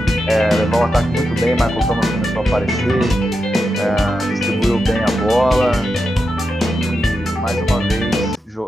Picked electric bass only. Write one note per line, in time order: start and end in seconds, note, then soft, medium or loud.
0.08 0.91 E2 loud
0.94 1.56 E2 medium
1.59 1.80 E3 loud
1.81 2.42 B1 loud
2.46 2.67 E2 loud
2.68 2.88 E2 medium
2.90 3.10 D2 medium
3.10 3.94 G2 loud
3.99 4.60 G2 medium
4.63 4.84 G3 loud
4.85 5.46 D2 loud
5.51 5.71 G2 loud
5.73 5.93 G2 medium
5.94 6.14 F#2 medium
6.16 6.99 E2 loud
7.04 7.64 E2 medium
7.69 7.88 G2 loud
7.90 8.36 D2 medium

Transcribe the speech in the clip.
é, levar o ataque muito bem, Michael Thomas começou a aparecer, é, distribuiu bem a bola e mais uma vez